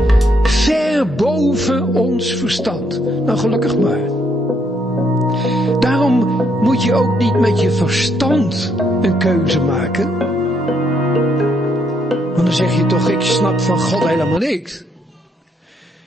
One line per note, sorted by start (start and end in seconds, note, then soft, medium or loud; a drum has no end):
0.00 0.66 G#1 loud
0.00 0.67 G#3 medium
0.00 0.67 B3 medium
0.00 0.67 F#4 medium
0.00 0.65 A#4 medium
0.00 0.65 A#5 medium
0.09 cross-stick medium
0.21 closed hi-hat medium
0.45 cross-stick loud
0.69 2.57 F#2 medium
0.69 2.57 F#3 medium
0.69 2.57 F4 medium
0.69 2.57 A#4 medium
0.69 1.13 C#5 loud
1.17 1.62 D#5 medium
1.64 1.86 C#5 medium
1.88 2.10 B4 medium
2.59 4.48 C#3 medium
2.59 4.48 B3 medium
2.59 6.36 D#4 medium
2.59 4.48 F4 medium
2.59 3.04 C#5 loud
3.06 3.51 B4 medium
3.53 3.76 A#4 medium
3.78 4.01 G#4 medium
4.49 6.38 B2 medium
4.49 8.27 F#3 medium
4.49 4.94 B4 loud
4.49 6.38 A#5 medium
4.98 5.42 C#5 medium
5.44 5.67 B4 medium
5.68 5.91 A#4 medium
6.40 8.29 G#2 medium
6.40 8.29 B3 medium
6.40 6.85 B4 loud
6.40 8.29 A#5 medium
6.88 7.33 A#4 medium
7.35 7.58 G#4 medium
7.59 8.26 A#4 medium
8.30 10.19 F#2 medium
8.30 10.19 F#3 medium
8.30 10.19 A#3 medium
8.30 12.08 F4 medium
8.30 8.75 C#5 loud
8.79 9.24 D#5 medium
9.26 9.48 C#5 medium
9.50 9.72 B4 medium
10.21 12.09 C#3 medium
10.21 12.09 B3 medium
10.21 12.09 D#4 medium
10.21 10.66 C#5 loud
10.68 11.13 B4 medium
11.15 11.38 A#4 medium
11.40 11.63 G#4 medium
12.11 14.00 B2 medium
12.11 14.00 F#3 medium
12.11 14.00 D#4 medium
12.11 12.56 B4 loud
12.11 14.37 A#5 medium
12.60 13.04 C#5 medium
13.06 13.29 B4 medium
13.29 13.53 A#4 medium
14.01 14.37 G#2 medium
14.01 14.37 F#3 medium
14.01 14.37 B3 medium
14.01 14.37 B4 loud